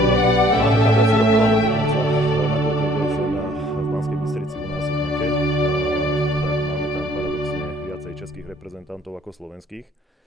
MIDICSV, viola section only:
0, 0, Header, 1, 2, 480
1, 0, Start_track
1, 0, Key_signature, 2, "major"
1, 0, Tempo, 778210
1, 571, Tempo, 860832
1, 1038, Time_signature, 6, 3, 24, 8
1, 1531, Tempo, 938967
1, 2971, Tempo, 918836
1, 5328, End_track
2, 0, Start_track
2, 0, Title_t, "Viola section"
2, 0, Program_c, 0, 48
2, 0, Note_on_c, 0, 62, 53
2, 0, Note_on_c, 0, 67, 46
2, 298, Note_off_c, 0, 62, 0
2, 315, Note_off_c, 0, 67, 0
2, 319, Note_on_c, 0, 61, 52
2, 320, Note_on_c, 0, 69, 57
2, 1035, Note_off_c, 0, 61, 0
2, 1035, Note_off_c, 0, 69, 0
2, 1036, Note_on_c, 0, 62, 43
2, 1036, Note_on_c, 0, 66, 43
2, 2337, Note_off_c, 0, 66, 0
2, 2358, Note_off_c, 0, 62, 0
2, 2491, Note_on_c, 0, 62, 43
2, 2494, Note_on_c, 0, 66, 41
2, 4058, Note_off_c, 0, 62, 0
2, 4061, Note_off_c, 0, 66, 0
2, 5328, End_track
0, 0, End_of_file